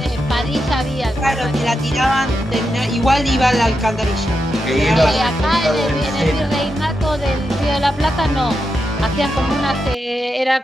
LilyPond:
<<
  \new Staff \with { instrumentName = "Lead electric guitar" } { \time 4/4 \key a \mixolydian \tempo 4 = 121 r1 | r1 | r1 | r1 |
r2 r8 cis''8 d''8 e''8 | }
  \new Staff \with { instrumentName = "Tonewheel organ" } { \time 4/4 \key a \mixolydian <a d' d''>1 | <a e' cis''>1~ | <a e' cis''>1 | <g d' d''>1~ |
<g d' d''>1 | }
  \new Staff \with { instrumentName = "Distorted electric guitar" } { \clef bass \time 4/4 \key a \mixolydian r16 d16 a16 d16 d16 c'16 d8 r16 d8 d8 d16 d16 d16 | a,8 g16 a,16 a,16 a,16 a,16 a,16 a,8 g,16 a,16 a,16 c16 a,8 | g,8 e8 a,8 c8 g16 a16 e16 g16 a,8. d16 | g,8 e16 g,16 g,16 g,16 g,16 g,16 g,8 e,16 g,16 g,16 a,16 g,8 |
e,8 d8 g,8 a,8 e16 g16 d16 e16 g,8. b,16 | }
  \new Staff \with { instrumentName = "Overdriven electric guitar" } { \clef bass \time 4/4 \key a \mixolydian r16 d16 a16 d16 d16 c'16 d8 r16 d8 d8 d16 d16 d16 | a,8 g16 a,16 a,16 a,16 a,16 a,16 a,8 g,16 a,16 a,16 c16 a,8 | g,8 e8 a,8 c8 g16 a16 e16 g16 a,8. d16 | g,8 e16 g,16 g,16 g,16 g,16 g,16 g,8 e,16 g,16 g,16 a,16 g,8 |
e,8 d8 g,8 a,8 e16 g16 d16 e16 g,8. b,16 | }
  \new Staff \with { instrumentName = "Picked electric bass" } { \clef bass \time 4/4 \key a \mixolydian r16 d,16 a,16 d,16 d,16 c16 d,8 r16 d,8 d,8 d,16 d,16 d,16 | a,,8 g,16 a,,16 a,,16 a,,16 a,,16 a,,16 a,,8 g,,16 a,,16 a,,16 c,16 a,,8 | g,,8 e,8 a,,8 c,8 g,16 a,16 e,16 g,16 a,,8. d,16 | g,,8 e,16 g,,16 g,,16 g,,16 g,,16 g,,16 g,,8 e,,16 g,,16 g,,16 a,,16 g,,8 |
e,,8 d,8 g,,8 a,,8 e,16 g,16 d,16 e,16 g,,8. b,,16 | }
  \new DrumStaff \with { instrumentName = "Drums" } \drummode { \time 4/4 <hho bd>8 <hho bd>8 <hho sn>16 bd16 hho8 <hho bd>8 hho8 <hho sn>8 hho16 bd16 | <hho bd>8 <hho bd>8 <hho sn>8 hho8 <hho bd>8 <hho bd>8 <hho sn>16 bd16 hho8 | <hho bd>8 <hho bd>8 <hho sn>8 <hho bd>8 <hho bd>8 hho16 bd16 <hho sn>8 hho16 bd16 | <hho bd>8 <hho bd>8 <hho sn>8 hho8 <hho bd>8 <hho bd>8 <hho sn>16 bd16 hho8 |
<hho bd>8 <hho bd>8 <hho sn>8 <hho bd>8 <hho bd>8 hho16 bd16 <hho sn>8 hho16 bd16 | }
>>